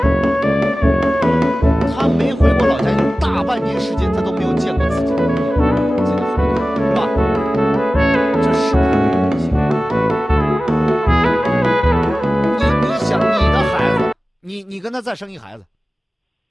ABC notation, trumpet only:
X:1
M:2/4
L:1/16
Q:"Swing 16ths" 1/4=152
K:F#m
V:1 name="Trumpet"
z8 | z8 | z8 | z8 |
A c2 A A B2 A | G A2 A F2 F2 | c d2 B B c2 B | A B2 B A2 A2 |
B2 d2 c2 B2 | A2 G2 A2 B2 | c2 B2 A4 | F6 z2 |
F2 A2 B2 A2 | A G2 B A4 | G2 B2 c2 B2 | B A2 c B4 |
c d2 e B2 e2 | d2 c2 B2 A2 |]